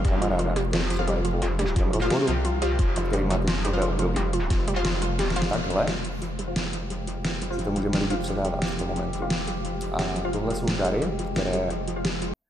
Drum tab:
HH |x--x--x--x--x--x--x--x--|x--x--x--x--x--x--x--x--|x--x--x--x--x--x--x--x--|x--x--x--x--x--x--x--x--|
SD |---------o--o-----------|o--o--------o-----------|---------o--o-----------|o-----o-----o--o--o-o-o-|
BD |o-----------------------|------o-----------------|o-----------------------|------o-----------------|

HH |x--x--x--x--x--x--x--x--|x--x--x--x--x--x--x--x--|x--x--x--x--x--x--x--x--|x--x--x--x--x--x--x--x--|
SD |------o-----------o-----|------o-----------o-----|------o-----------o-----|------o-----------o-----|
BD |------------------------|------------------------|------------------------|------------------------|

HH |x--x--x--x--x--x--x--x--|
SD |------o-----------o-----|
BD |------------------------|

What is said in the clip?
kamaráda, který třeba je po těžkém rozvodu a který má teď blbé období. A takhle si to můžeme lidi předávat, to momentum. A tohle jsou dary, které